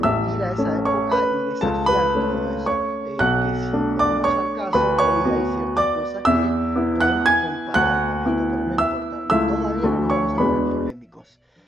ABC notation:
X:1
M:3/4
L:1/8
Q:1/4=115
K:A
V:1 name="Grand piano"
[ee']3 [cc'] [Bb]2 | [Aa] [Bb]3 [cc']2 | [ff']3 [dd'] [cc']2 | [Bb] [cc']3 [dd']2 |
[ee']3 [ff'] [gg']2 | [ff']4 [ee']2 | [ee']3 [cc'] [Bb]2 |]
V:2 name="Grand piano"
A,,,2 [A,C]4 | C,,2 [A,C]4 | B,,,2 [A,D]4 | D,,2 [B,F]4 |
E,,2 [B,E]4 | D,,2 [B,E]4 | [C,,A,E]2 [D,,A,DF]2 [E,,G,DF]2 |]